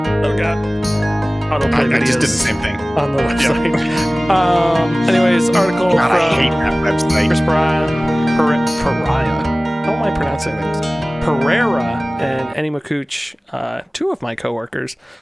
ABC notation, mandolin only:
X:1
M:4/4
L:1/16
Q:1/4=77
K:Eb
V:1 name="Mandolin"
B, c a c E a c E B, c a c E a c E | B, B f B E f B E B, B f B D f B D | G, B g B E g B E G, B g B E g B E | G, B g B E g B E G, B g B E g B E |]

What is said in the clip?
oh god, autoplay I, videos I just did the same thing. on the website. um. Anyways, article God, I hate from that website. Chris Pariah, Pariah, Pariah. How am I pronouncing things? Pereira and Eddie Makuch, uh, two of my coworkers,